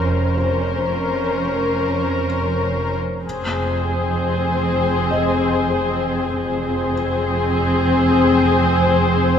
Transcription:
0.04 2.99 F1 soft
0.04 2.99 F2 soft
0.04 2.99 C#4 soft
0.04 2.99 A#4 soft
0.04 2.98 C5 soft
0.37 2.24 C5 soft
3.23 6.32 F1 soft
3.23 6.32 F2 soft
3.23 6.32 C4 soft
3.23 6.32 G#4 soft
3.23 6.31 C5 soft
5.11 6.93 D#5 soft
6.34 9.38 F1 soft
6.34 9.38 F2 soft
6.34 9.38 C4 soft
6.34 9.38 G#4 soft
6.34 9.38 C5 soft

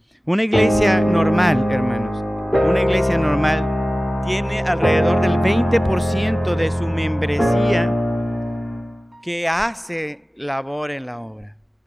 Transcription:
0.53 2.50 G#1 medium
0.53 2.50 G#2 medium
0.53 2.49 G4 medium
0.53 2.50 G#4 medium
0.53 2.50 C5 medium
0.53 2.51 D#5 medium
2.53 4.79 C2 medium
2.53 4.79 C3 medium
2.53 4.78 G4 medium
2.53 4.78 A#4 medium
2.53 4.79 C5 medium
2.53 4.79 D#5 medium
4.81 7.07 F1 medium
4.81 7.07 F2 medium
4.81 7.07 F4 medium
4.81 7.07 G#4 medium
4.81 7.07 C5 medium
4.81 7.08 D#5 medium
7.38 9.64 A#1 medium
7.38 9.64 A#2 medium
7.38 9.64 F4 medium
7.38 9.64 G#4 medium
7.38 9.64 A#4 medium
7.38 7.47 C#5 medium
7.47 9.68 D5 medium
9.12 9.38 A#5 medium
9.40 9.67 G5 medium

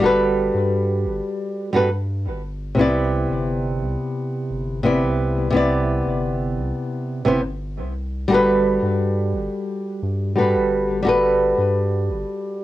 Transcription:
0.00 0.50 G1 medium
0.00 1.69 G3 loud
0.00 1.70 F#4 medium
0.00 1.71 A4 medium
0.06 1.72 B4 loud
0.54 1.07 G2 medium
1.05 1.21 G1 medium
1.73 2.28 G2 medium
1.73 1.88 G3 medium
1.73 1.88 F#4 medium
1.73 1.89 A4 medium
1.73 1.89 B4 loud
2.27 2.74 G1 medium
2.75 3.26 C2 loud
2.75 4.79 C3 loud
2.75 4.80 B3 medium
2.79 4.82 E4 medium
2.79 4.83 D5 loud
3.30 3.83 G1 loud
3.81 3.97 C2 medium
4.50 5.05 G1 medium
4.83 5.49 C3 medium
4.83 5.50 B3 medium
4.83 5.50 E4 medium
4.83 5.51 D5 medium
5.03 5.50 C2 medium
5.50 6.02 C2 loud
5.50 7.21 C3 loud
5.50 7.22 B3 medium
5.50 7.23 E4 medium
5.56 7.24 D5 loud
6.06 6.59 G1 loud
6.57 6.73 C2 medium
7.25 7.80 G1 medium
7.25 7.39 C3 medium
7.25 7.40 B3 medium
7.25 7.41 E4 medium
7.25 7.41 C5 medium
7.79 8.26 C2 medium
8.28 8.78 G1 loud
8.28 10.32 G3 loud
8.28 10.33 F#4 medium
8.32 10.34 A4 medium
8.32 10.35 B4 loud
8.82 9.35 G2 medium
9.33 9.49 G1 medium
10.03 10.57 G2 medium
10.36 11.01 G3 medium
10.36 11.02 F#4 medium
10.36 11.02 A4 medium
10.36 11.03 B4 medium
10.55 11.02 G1 medium
11.02 11.54 G1 loud
11.02 12.63 G3 loud
11.02 12.63 F#4 medium
11.02 12.63 A4 medium
11.09 12.63 B4 loud
11.58 12.11 G2 loud
12.09 12.25 G1 medium

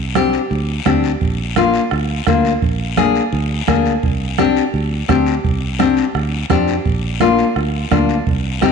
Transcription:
0.00 0.37 C2 medium
0.15 0.40 C4 medium
0.15 0.40 D4 medium
0.15 0.41 G4 medium
0.15 bombo rim medium
0.15 high conga medium
0.15 short guiro medium
0.33 short guiro medium
0.51 0.79 D2 medium
0.51 high conga soft
0.51 long guiro medium
0.85 1.14 D2 medium
0.85 1.10 C4 medium
0.85 1.11 D4 medium
0.85 1.11 G4 medium
0.85 bombo low medium
0.85 bombo rim medium
0.85 high conga medium
0.85 short guiro medium
1.04 short guiro medium
1.21 1.78 A#1 medium
1.21 bombo low medium
1.21 high conga soft
1.21 long guiro medium
1.56 1.81 A#3 medium
1.56 1.81 D4 medium
1.56 1.82 F4 medium
1.56 bombo rim medium
1.56 high conga medium
1.56 short guiro medium
1.74 short guiro medium
1.91 2.20 D2 medium
1.91 bombo rim medium
1.91 high conga soft
1.91 long guiro medium
2.27 2.55 D2 medium
2.27 2.52 A#3 medium
2.27 2.52 D4 medium
2.27 2.52 F4 medium
2.27 bombo low medium
2.27 bombo rim medium
2.27 high conga medium
2.27 short guiro medium
2.45 short guiro medium
2.62 3.19 A#1 medium
2.62 bombo low medium
2.62 high conga soft
2.62 long guiro medium
2.97 3.22 A#3 medium
2.97 3.22 D4 medium
2.97 3.22 G#4 medium
2.97 bombo rim medium
2.97 high conga medium
2.97 short guiro medium
3.15 short guiro medium
3.33 3.61 D2 medium
3.33 high conga soft
3.33 long guiro medium
3.67 3.96 D2 medium
3.67 3.92 A#3 medium
3.67 3.93 D4 medium
3.67 3.93 G#4 medium
3.67 bombo low medium
3.67 bombo rim medium
3.67 high conga medium
3.67 short guiro medium
3.86 short guiro medium
4.03 4.60 C2 medium
4.03 bombo low medium
4.03 high conga soft
4.03 long guiro medium
4.38 4.63 C4 medium
4.38 4.63 D4 medium
4.38 4.63 G4 medium
4.38 bombo rim medium
4.38 high conga medium
4.38 short guiro medium
4.56 short guiro medium
4.74 5.02 D2 medium
4.74 high conga soft
4.74 long guiro medium
5.08 5.37 D2 medium
5.08 5.33 C4 medium
5.08 5.34 D4 medium
5.08 5.34 G4 medium
5.08 bombo low medium
5.08 bombo rim medium
5.08 high conga medium
5.08 short guiro medium
5.26 short guiro medium
5.44 6.01 C2 medium
5.44 bombo low medium
5.44 high conga soft
5.44 long guiro medium
5.79 6.04 C4 medium
5.79 6.04 D4 medium
5.79 6.04 G4 medium
5.79 bombo rim medium
5.79 high conga medium
5.79 short guiro medium
5.97 short guiro medium
6.15 6.43 D2 medium
6.15 bombo rim medium
6.15 high conga soft
6.15 long guiro medium
6.50 6.78 F2 medium
6.50 6.75 C4 medium
6.50 6.75 D4 medium
6.50 6.75 G4 medium
6.50 bombo low medium
6.50 bombo rim medium
6.50 high conga medium
6.50 short guiro medium
6.68 short guiro medium
6.85 7.42 A#1 medium
6.85 bombo low medium
6.85 high conga soft
6.85 long guiro medium
7.20 7.45 A#3 medium
7.20 7.45 D4 medium
7.20 7.46 F4 medium
7.20 bombo rim medium
7.20 high conga medium
7.20 short guiro medium
7.39 short guiro medium
7.56 7.84 D2 medium
7.56 bombo rim medium
7.56 high conga soft
7.56 long guiro medium
7.91 8.20 D2 medium
7.91 8.16 A#3 medium
7.91 8.16 D4 medium
7.91 8.16 F4 medium
7.91 bombo low medium
7.91 bombo rim medium
7.91 high conga medium
7.91 short guiro medium
8.09 short guiro medium
8.27 8.71 C2 medium
8.27 bombo low medium
8.27 high conga soft
8.27 long guiro medium
8.61 8.71 C4 medium
8.61 8.71 D#4 medium
8.61 8.71 G4 medium
8.61 bombo rim medium
8.61 high conga medium
8.61 short guiro medium

